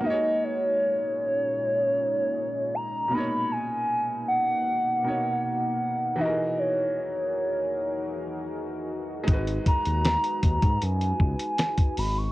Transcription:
Already playing: ambient pad G#3
0.00 grand piano A#3 D#4
0.05 ambient pad A#2 C#4 D#4, grand piano G4, soft synth lead D#5
0.10 grand piano G#4 C#5
0.44 soft synth lead C#5
2.75 soft synth lead A#5
3.08 grand piano B2 A#3
3.13 ambient pad B2 A#3, grand piano D#4, soft synth lead B5
3.18 grand piano C#5
3.52 soft synth lead G#5
4.28 soft synth lead F#5
5.03 grand piano B2 A#3 D#4
5.08 grand piano C#5
5.44 soft synth lead F#5
6.16 grand piano E3 D#4, ambient pad E3 F#4 G#4 A#4
6.21 grand piano F#4 G4, soft synth lead D#5
6.25 grand piano A#4
6.29 grand piano G#4
6.59 soft synth lead C#5
9.23 grand piano G#3 D#4
9.28 analog synth bass G#1, ambient pad G#3 B4, grand piano F#4, kick, closed hi-hat
9.33 grand piano B4
9.47 closed hi-hat
9.66 soft synth lead A#5, kick, closed hi-hat
9.85 analog synth bass D#2, closed hi-hat
10.05 snare, closed hi-hat
10.24 closed hi-hat
10.43 analog synth bass D#2, kick, closed hi-hat
10.62 analog synth bass G#2, kick, closed hi-hat
10.82 analog synth bass F#2, soft synth lead G#5, closed hi-hat
11.01 closed hi-hat
11.20 analog synth bass C#2, kick
11.39 closed hi-hat
11.58 snare, closed hi-hat
11.78 kick, closed hi-hat
11.97 analog synth bass G#1, soft synth lead B5, open hi-hat
12.18 soft synth lead C#6

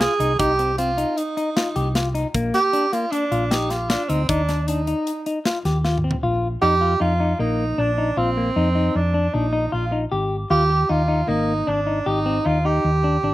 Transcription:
0.00 clean electric guitar F4, tenor saxophone G#4, snare, closed hi-hat
0.20 fingered electric bass C2, clean electric guitar D#4, closed hi-hat
0.39 fingered electric bass C2, clean electric guitar D#4, tenor saxophone G4, kick, closed hi-hat
0.59 clean electric guitar C4, closed hi-hat
0.78 clean electric guitar C4, tenor saxophone F4, closed hi-hat
0.98 clean electric guitar D#4, closed hi-hat
1.17 tenor saxophone D#4, closed hi-hat
1.37 clean electric guitar D#4, closed hi-hat
1.56 clean electric guitar F4, snare, closed hi-hat
1.76 fingered electric bass C2, clean electric guitar G4, closed hi-hat
1.95 clean electric guitar F4, snare, closed hi-hat
2.15 clean electric guitar D#4, closed hi-hat
2.34 fingered electric bass A#1, clean electric guitar A#3, kick, closed hi-hat
2.54 tenor saxophone G4, snare, closed hi-hat
2.73 clean electric guitar D4, closed hi-hat
2.93 clean electric guitar A#3, tenor saxophone F4, closed hi-hat
3.12 tenor saxophone D4, clean electric guitar D4, closed hi-hat
3.32 fingered electric bass A#1, clean electric guitar F4, closed hi-hat
3.51 tenor saxophone D#4, clean electric guitar G4, snare, closed hi-hat
3.70 tenor saxophone F4, snare, closed hi-hat
3.90 tenor saxophone D4, clean electric guitar F4, snare, closed hi-hat
4.09 fingered electric bass D2, tenor saxophone C4, clean electric guitar D#4, closed hi-hat
4.29 fingered electric bass D#2, tenor saxophone D4, clean electric guitar D#4, kick, closed hi-hat
4.49 clean electric guitar D4, snare, closed hi-hat
4.67 clean electric guitar D4, tenor saxophone D#4, closed hi-hat
4.87 clean electric guitar D#4, closed hi-hat
5.07 closed hi-hat
5.26 clean electric guitar D#4, closed hi-hat
5.45 clean electric guitar F4, snare, closed hi-hat
5.65 fingered electric bass D#2, clean electric guitar G4, snare, closed hi-hat
5.85 clean electric guitar F4, snare
5.98 mid tom
6.04 clean electric guitar C4
6.11 floor tom
6.23 fingered electric bass A#1, clean electric guitar F4
6.62 fingered electric bass F2, clean electric guitar D#4, tenor saxophone G4
6.81 clean electric guitar F4
7.00 fingered electric bass F2, clean electric guitar D#4, tenor saxophone F4
7.20 clean electric guitar D#4
7.39 fingered electric bass A#1, clean electric guitar A#3, tenor saxophone D#4
7.78 fingered electric bass A#1, clean electric guitar D4, tenor saxophone D4
7.98 clean electric guitar D#4
8.17 fingered electric bass A#1, tenor saxophone C4, clean electric guitar F4
8.37 clean electric guitar A#3
8.56 fingered electric bass F2, clean electric guitar D#4
8.75 clean electric guitar D#4
8.95 fingered electric bass F2, tenor saxophone D4
9.14 clean electric guitar D4
9.34 fingered electric bass A#1, clean electric guitar D4, tenor saxophone D#4
9.53 clean electric guitar D#4
9.72 fingered electric bass A#1, clean electric guitar F4, tenor saxophone F4
9.92 clean electric guitar D#4
10.12 fingered electric bass G#1, clean electric guitar G4
10.50 fingered electric bass D#2, clean electric guitar F4, tenor saxophone G4
10.70 clean electric guitar G4
10.89 fingered electric bass D#2, clean electric guitar D#4, tenor saxophone F4
11.08 clean electric guitar D#4
11.28 fingered electric bass G#1, clean electric guitar A#3, tenor saxophone D#4
11.67 fingered electric bass G#1, clean electric guitar D4, tenor saxophone D4
11.87 clean electric guitar D#4
12.06 fingered electric bass G#1, tenor saxophone D#4, clean electric guitar G4
12.26 clean electric guitar C4
12.45 fingered electric bass D#2, clean electric guitar D#4, tenor saxophone F4
12.65 clean electric guitar D#4, tenor saxophone G4
12.85 fingered electric bass D#2
13.04 clean electric guitar D4
13.23 fingered electric bass G#1, clean electric guitar D4

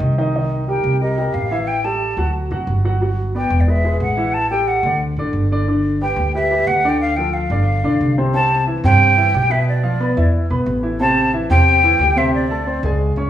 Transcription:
Already playing: grand piano D#3 D#4 D#5
0.00 upright bass C2
0.18 grand piano D#3 D#4 D#5
0.36 grand piano D#3 D#4 D#5
0.68 grand piano G3 G4 A#4, flute G5
0.84 upright bass C2
1.01 grand piano G3 G4 A#4, flute D#5
1.18 grand piano G3 G4 A#4
1.34 upright bass A1, flute F5
1.51 grand piano E3 E4 E5
1.67 flute G5
1.84 grand piano G3 G4 A4, flute A5
2.17 upright bass D2, grand piano F#3 F#4 F#5
2.51 upright bass G#1, grand piano F#3 F#4 F#5
2.67 upright bass G1
2.85 grand piano F#3 F#4 F#5
3.01 grand piano F#3 F#4 F#5
3.35 grand piano B3 B4 D5, flute G5
3.50 upright bass E1
3.60 flute D5
3.67 grand piano G#3 G#4 B4, flute E5
3.84 grand piano G#3 G#4 B4
4.00 upright bass A1, flute F#5
4.17 grand piano E3 E4 E5
4.34 flute A5
4.50 grand piano G3 G4 A4, flute G5
4.67 flute F#5
4.83 upright bass D2, grand piano D3 D4 D5
5.17 upright bass A1, grand piano D3 D4 D5
5.33 upright bass G1
5.52 grand piano D3 D4 D5
5.68 grand piano D3 D4 D5
6.01 grand piano G3 G4 B4, flute G5
6.16 upright bass D2
6.35 grand piano G3 G4 B4, flute E5
6.51 grand piano G3 G4 B4
6.67 upright bass D2, flute F#5
6.84 grand piano D3 D4 D5
6.89 flute G5
7.01 flute F5
7.16 grand piano F3 F4 A4, flute G5
7.33 flute F5
7.50 upright bass G1, grand piano D3 D4 D5
7.83 upright bass B1, grand piano D3 D4 D5
8.01 upright bass C2
8.18 grand piano C3 C4 C5
8.34 grand piano C3 C4 C5, flute A5
8.67 grand piano E3 E4 E5
8.84 upright bass G2, grand piano C3 C4 C5, flute G5
9.17 grand piano E3 E4 E5
9.33 upright bass B1, grand piano G3 G4 G5
9.50 grand piano B2 B3 B4, flute E5
9.68 flute D5
9.83 grand piano F3 F4 F5
10.00 grand piano B3 B4 B5
10.17 upright bass E2, grand piano E3 E4 E5
10.50 upright bass B1, grand piano B3 B4 B5
10.66 upright bass A1
10.83 grand piano E3 E4 E5
11.00 grand piano C3 C4 C5, flute A5
11.33 grand piano E3 E4 E5
11.50 upright bass E2, grand piano C3 C4 C5, flute G5
11.84 grand piano E3 E4 E5
11.99 upright bass D2, grand piano G3 G4 G5
12.16 grand piano C3 C4 C5, flute E5
12.34 flute D5
12.50 grand piano A3 A4 A5
12.67 grand piano C4 C5 C6
12.83 upright bass C#2, grand piano G#3 G#4 G#5
13.16 upright bass C#2, grand piano C#4 C#5 C#6

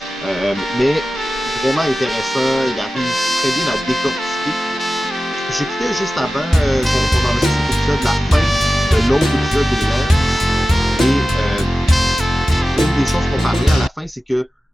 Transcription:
Already playing: overdriven electric guitar A#3 D4
0.00 overdriven electric guitar G4
0.25 overdriven electric guitar D4 G4
0.55 overdriven electric guitar A#3 D4 G4, trumpet A#4
0.85 overdriven electric guitar G4, trumpet A#4
0.89 overdriven electric guitar D4
1.14 overdriven electric guitar A#3 D4 G4, trumpet A4
1.47 overdriven electric guitar D4 G4
1.75 overdriven electric guitar A#3 D4 G4, trumpet G4
2.06 overdriven electric guitar D4 G4, trumpet A#4
2.36 overdriven electric guitar A#3 D4 G4
2.65 overdriven electric guitar D4 G4
2.95 overdriven electric guitar F3 A3 C4 F4, trumpet C5
3.26 overdriven electric guitar A3 C4 F4
3.55 overdriven electric guitar F3 A3 C4 F4
3.84 overdriven electric guitar A3 C4 F4, trumpet C5
4.15 overdriven electric guitar F3 A3 C4 F4, trumpet A4
4.43 overdriven electric guitar A3 C4 F4
4.73 overdriven electric guitar F3 A3 C4 F4
4.79 trumpet A4
5.03 overdriven electric guitar A3 C4 F4
5.11 trumpet G4
5.33 overdriven electric guitar F3 A3 C4 F4
5.63 overdriven electric guitar A3 C4 F4
5.69 trumpet A4
5.93 overdriven electric guitar F3 A3 C4 F4
6.24 overdriven electric guitar A3 C4 F4
6.53 fingered electric bass G1, overdriven electric guitar A#3 D4 G4, kick, closed hi-hat
6.82 fingered electric bass G1, overdriven electric guitar D4 G4, trumpet C5, closed hi-hat
7.12 fingered electric bass G1, overdriven electric guitar A#3 D4 G4, kick, closed hi-hat
7.42 fingered electric bass D2, overdriven electric guitar G4, trumpet A#4, snare, closed hi-hat
7.46 overdriven electric guitar D4
7.71 fingered electric bass G1, overdriven electric guitar A#3 D4 G4, closed hi-hat
8.01 fingered electric bass G1, overdriven electric guitar D4 G4, trumpet A#4, closed hi-hat
8.31 fingered electric bass G1, overdriven electric guitar A#3 D4 G4, trumpet D5, kick, closed hi-hat
8.60 fingered electric bass G1, overdriven electric guitar D4 G4, closed hi-hat
8.90 fingered electric bass G1, overdriven electric guitar A#3 D4 G4, trumpet F4, kick, closed hi-hat
9.10 trumpet G4
9.21 fingered electric bass D2, overdriven electric guitar D4 G4, snare, closed hi-hat
9.25 trumpet G4
9.51 fingered electric bass G1, overdriven electric guitar A#3 D4 G4, closed hi-hat
9.80 fingered electric bass G1, overdriven electric guitar D4 G4, closed hi-hat
10.10 fingered electric bass F1, overdriven electric guitar A3 C4 F4, trumpet A4, kick, closed hi-hat
10.40 fingered electric bass F1, overdriven electric guitar C4 F4, closed hi-hat
10.68 fingered electric bass F1, overdriven electric guitar A3 C4 F4, trumpet A#4, kick, closed hi-hat
10.98 fingered electric bass C2, overdriven electric guitar C4 F4, trumpet C5, snare, closed hi-hat
11.28 fingered electric bass F1, overdriven electric guitar A3 C4 F4, closed hi-hat
11.58 fingered electric bass F1, overdriven electric guitar C4 F4, closed hi-hat
11.88 fingered electric bass F1, overdriven electric guitar A3 C4 F4, kick, closed hi-hat
11.92 trumpet C5
12.18 fingered electric bass F1, overdriven electric guitar F4, trumpet A4, closed hi-hat
12.22 overdriven electric guitar C4
12.48 fingered electric bass F1, overdriven electric guitar A3 C4, trumpet A4, kick, closed hi-hat
12.52 overdriven electric guitar F4
12.63 trumpet G4
12.78 fingered electric bass C2, overdriven electric guitar C4 F4, trumpet A4, snare, closed hi-hat
13.07 fingered electric bass F1, overdriven electric guitar A3 C4 F4, closed hi-hat
13.37 fingered electric bass A#1, overdriven electric guitar F4, snare
13.41 overdriven electric guitar C4
13.53 snare
13.67 fingered electric bass C2, overdriven electric guitar G3 C4 F4, kick, crash

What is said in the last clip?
Euh, mais vraiment intéressant. Il arrive très bien à décortiquer. J'écoutais juste avant euh, qu'on enregistre cet épisode la fin de l'autre épisode des Lens. Et euh, une des choses qu'on parlait à la fin, c'est que